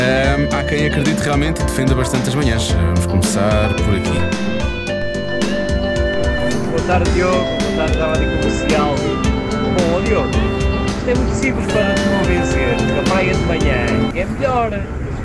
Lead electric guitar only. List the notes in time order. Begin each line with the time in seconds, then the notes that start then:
0.17 E5
0.24 D5
3.52 B4
3.79 A4
4.07 C5
4.62 B4
4.89 D5
5.44 D5
7.34 E5
7.89 C5
8.71 A4
9.25 A4
9.80 G4
10.35 G4
11.70 D5
12.25 C5
13.07 A4
13.62 A4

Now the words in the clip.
um, há quem acredite realmente e defenda bastante as manhãs. Vamos começar por aqui. Boa tarde, Diogo. Boa tarde, da Rádio Comercial. Bom, ó Diogo, isto é muito simples para te convencer que a praia de manhã é melhor.